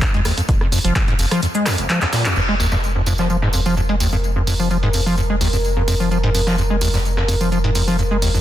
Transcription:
0.02 F2, kick, snare, clap, closed hi-hat, shaker
0.14 F2 G#3, closed hi-hat
0.25 D#2, cross-stick, open hi-hat, tambourine, shaker
0.37 F2, closed hi-hat, tambourine
0.49 F1, kick, closed hi-hat, tambourine, shaker
0.61 F2, cross-stick
0.72 F2, open hi-hat, tambourine, shaker
0.84 F1 F3, closed hi-hat, tambourine
0.96 kick, cross-stick, snare, clap, closed hi-hat, tambourine, shaker
1.08 G#2, closed hi-hat
1.19 F1 F2, open hi-hat, tambourine, shaker
1.31 F3, cross-stick, closed hi-hat, tambourine
1.42 F2, closed hi-hat, tambourine, shaker
1.55 G#3, shaker
1.66 F2, cross-stick, snare, clap, open hi-hat, tambourine, shaker
1.78 F1, closed hi-hat, tambourine
1.89 F3, clap, closed hi-hat, tambourine, shaker
2.02 F2, snare, clap, shaker
2.13 A#2, snare, open hi-hat, tambourine, shaker
2.25 F2, snare, clap, closed hi-hat, tambourine, shaker
2.36 F1 F2 A#4, crash, tambourine, shaker
2.49 G#3, closed hi-hat
2.60 D#2, open hi-hat, tambourine, shaker
2.72 F2, snare, tambourine
2.83 tambourine, shaker
2.95 F2
3.06 F2, open hi-hat, tambourine
3.18 F3, snare, tambourine
3.30 F3, tambourine, shaker
3.42 G#2, snare
3.53 F2, open hi-hat, tambourine, shaker
3.66 F3, tambourine
3.77 F2, tambourine, shaker
3.89 G#3, closed hi-hat
4.00 D#2, open hi-hat, tambourine, shaker
4.12 F2, tambourine
4.24 tambourine, shaker
4.36 F2
4.47 F2, open hi-hat, tambourine, shaker
4.59 F3, tambourine
4.71 F3, tambourine, shaker
4.83 G#2, closed hi-hat
4.93 F2, open hi-hat, tambourine, shaker
5.06 F3, tambourine
5.17 F2, tambourine, shaker
5.30 G#3
5.41 D#2, open hi-hat, tambourine, shaker
5.53 F2, tambourine
5.64 tambourine, shaker
5.77 F2
5.88 F2, open hi-hat, tambourine, shaker
6.00 F3, tambourine
6.11 F3, tambourine, shaker
6.24 G#2, closed hi-hat
6.34 F2, open hi-hat, tambourine, shaker
6.47 F3, snare, tambourine
6.58 F2, tambourine, shaker
6.70 G#3
6.81 D#2, open hi-hat, tambourine, shaker
6.94 F2, snare, tambourine
7.05 tambourine, shaker
7.17 F2, snare
7.28 F2, open hi-hat, tambourine, shaker
7.41 F3, tambourine
7.52 F3, tambourine, shaker
7.64 G#2, closed hi-hat
7.75 F2, open hi-hat, tambourine, shaker
7.88 F3, tambourine
7.99 F2, tambourine, shaker
8.11 G#3
8.22 D#2, open hi-hat, tambourine, shaker
8.34 F2, tambourine

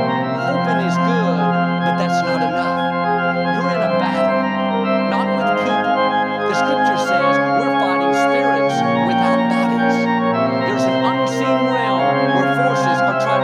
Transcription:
Already playing: C2 C3
0.00 C4
0.09 A#5
0.23 E5
0.38 F1 F2 F5
0.51 C5
0.56 C4
0.66 G#5
0.81 F5
0.94 C4 C5
1.09 G#5
1.23 C5
1.38 G#4
1.51 C4 F5
1.65 C5
1.80 G#5
1.94 C5
2.08 F1 F2 F5
2.22 C5
2.27 C4
2.36 G#5
2.49 F5
2.63 C4 C5
2.77 G#5
2.92 C5
3.04 G#4
3.18 C4 F5
3.32 C5
3.46 G#5
3.60 C5
3.73 G1 G2 E5
3.87 C5
3.92 C4
4.01 A#5
4.15 E5
4.29 C4 C5
4.42 A#5
4.56 C5
4.70 A#4
4.84 C4 E5
4.98 C5
5.12 A#5
5.26 C5
5.40 G#1 G#2 F5
5.54 C5
5.59 C4
5.68 G#5
5.82 F5
5.95 C4 C5
6.11 G#5
6.24 C5
6.38 G#4
6.52 C4 F5
6.65 C5
6.78 G#5
6.92 C5
7.05 C#2 C#3 F5
7.19 C#4 C#5
7.32 G#5
7.46 F5
7.60 C#4 C#5
7.74 G#5
7.86 C#5
8.00 G#4
8.14 C#4 F5
8.28 C#5
8.42 G#5
8.55 C#5
8.69 A#1 A#2 G5
8.83 C#4 C#5
8.95 A#5
9.08 G5
9.23 C#4 C#5
9.37 A#5
9.50 C#5
9.64 A#4
9.78 C#4 G5
9.91 C#5
10.06 A#5
10.19 C#5
10.33 C2 C3 E5
10.47 C5
10.52 C4
10.61 A#5
10.74 E5
10.88 C4 C5
11.01 A#5
11.15 C5
11.30 A#4
11.43 C4 E5
11.57 C5
11.71 A#5
11.85 C5
11.98 C#2 C#3 F5
12.13 C5
12.18 C4
12.28 G#5
12.42 F5
12.55 C2 C3 F5
12.69 C5
12.74 C4
12.82 G#5
12.97 F5
13.11 C2 C3 E5
13.25 C#5
13.30 C4
13.40 A#5

